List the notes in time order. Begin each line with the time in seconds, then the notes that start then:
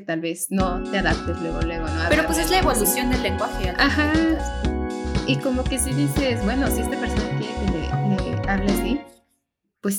0.58 E1 G#3 B3 C#4 F#4 C#5 F#5 G#5 E6, kick, closed hi-hat
0.85 open hi-hat
1.00 E1
1.10 E2, kick, snare, closed hi-hat, tambourine
1.25 E2
1.36 open hi-hat
1.51 E1
1.61 C#4 B4 G#5, kick, closed hi-hat
1.76 E1
1.87 E2, open hi-hat
2.12 kick, snare, closed hi-hat, tambourine
2.27 B1
2.38 E1, open hi-hat
2.53 D#1
2.61 E1 G#3 B3 C#4 F#4 F#6, kick, closed hi-hat
2.88 open hi-hat
3.03 E1
3.12 E2, kick, snare, closed hi-hat, tambourine
3.28 E2
3.38 open hi-hat
3.53 E1
3.63 kick, closed hi-hat
3.78 E1
3.89 E2, open hi-hat
4.14 C#5, kick, snare, closed hi-hat, tambourine
4.29 B1
4.39 A#1 G#5, open hi-hat
4.53 B1
4.63 C#2 G#3 B3 D#4 F#4 B4 C#6, kick, closed hi-hat
4.90 open hi-hat
5.04 C#2, snare
5.15 C#3, kick, snare, closed hi-hat, tambourine
5.28 C#3
5.40 open hi-hat
5.54 C#2
5.65 C#4 B4 F#5, kick, closed hi-hat
5.79 C#2
5.91 C#3, open hi-hat
6.16 kick, snare, closed hi-hat, tambourine
6.30 G#2
6.41 A#1, open hi-hat
6.55 B1
6.64 C#2 G#3 B3 D#4 F#4 A#5, kick, closed hi-hat
6.92 open hi-hat
7.06 C#2
7.16 C#3, kick, snare, closed hi-hat, tambourine
7.31 C#3
7.42 open hi-hat
7.57 C#2
7.68 kick, high tom
7.82 C#2
7.91 C#3 F#5, mid tom
8.17 C#5, kick, mid tom, tambourine
8.32 G#2, mid tom
8.44 D#1, floor tom
8.57 F1, floor tom
8.67 F#1 G#3 A#3 C#4 F4 F#4 G#4 A#4 F5, snare, ride bell, tambourine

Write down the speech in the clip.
tal vez no te adaptes luego, luego, ¿no? Pero pues es la evolución del lenguaje. Al Ajá. Y como que si dices, bueno, si esta persona quiere que le, le hable así, pues